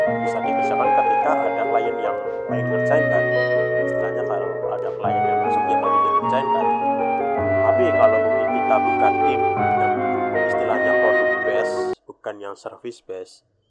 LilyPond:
<<
  \new Staff \with { instrumentName = "Flute" } { \time 6/8 \key bes \dorian \tempo 4. = 51 f''8 g''8 aes''8 f''4~ f''16 r16 | ees''2~ ees''8 r8 | ges''8 aes''8 des'''8 bes''8 aes''8 g''16 f''16 | e''4. g''4. |
ges''8 f''8 ees''16 f''16 ees''4~ ees''16 r16 | }
  \new Staff \with { instrumentName = "Grand piano" } { \time 6/8 \key bes \dorian bes,16 bes'16 des'16 aes'16 c''16 bes'16 des'16 bes'16 aes'16 bes'16 c''16 bes'16 | ces16 a'16 des'16 ges'16 ces''16 a'16 des'16 a'16 aes'16 a'16 ces''16 a'16 | aes,16 aes'16 bes16 des'16 bes'16 aes'16 bes,16 aes'16 bes16 des'16 bes'16 aes'16 | g,16 g'16 b16 d'16 a'16 g'16 b16 g'16 ges'16 g'16 a'16 g'16 |
aes,16 ges'16 c'16 f'16 bes'16 ges'16 c'16 ges'16 f'16 ges'16 bes'16 ges'16 | }
>>